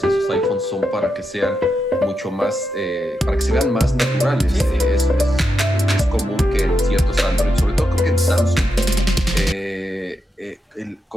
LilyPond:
<<
  \new Staff \with { instrumentName = "Felt piano" } { \time 4/4 \key c \major \tempo 4 = 151 g'8. a'16 b'4 c''8 d''4 c''8 | b'8. c''16 d''4 c''2 | g'8. a'16 b'4 c''8 d''4 c''8 | b'8. c''16 d''4 e''4 d''4 |
g'8. a'16 b'4 c''8 d''4 c''8 | b'8. c''16 d''4 c''2 | }
  \new Staff \with { instrumentName = "Analog synth pad" } { \time 4/4 \key c \major r1 | r1 | <c c' d' e'>1~ | <c c' d' e'>1 |
<a f'>1~ | <a f'>1 | }
  \new Staff \with { instrumentName = "808-style bass" } { \clef bass \time 4/4 \key c \major r1 | r1 | c,4 r8 c4. c,8 c,8~ | c,4. g,4. c,8 r8 |
f,,4. f,,4. f,,8 f,8~ | f,4. f,,4. f,,8. f,16 | }
  \new DrumStaff \with { instrumentName = "Drums" } \drummode { \time 4/4 r4 r4 r4 r4 | r4 r4 r4 r4 | <hh bd>8 hh8 hh8 <hh bd>8 hc8 hh8 <hh bd>8 <hh bd>8 | hh8 hh8 hh8 <hc bd>8 <hc hh>8 hh16 hc16 <hh bd>8 hh8 |
<hh bd>8 hh8 hh8 <hh bd>8 hc8 hh8 <hh bd>8 <hh bd>8 | hh8 hho8 hh8 <hc bd>8 <hh sn>32 hh32 <hh sn>32 hh32 <hh sn>16 sn16 <hh bd sn>16 sn16 <hh sn>16 sn16 | }
>>